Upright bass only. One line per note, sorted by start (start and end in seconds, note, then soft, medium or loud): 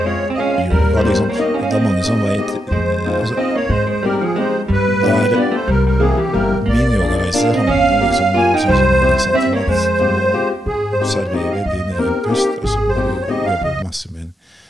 0.00 0.15 F2 medium
0.71 1.14 D#2 medium
2.71 3.14 F2 medium
3.69 4.13 G#2 medium
4.69 5.12 G2 medium
5.68 6.11 C2 medium
6.34 6.51 G1 medium
6.52 6.67 A#1 medium
6.67 7.11 A#1 medium
7.68 8.11 G1 medium
8.68 9.11 C2 medium
9.67 10.10 F2 medium
10.66 11.09 G#2 medium
11.66 12.08 D#2 medium
12.64 13.07 G#1 medium
13.61 13.82 C#2 medium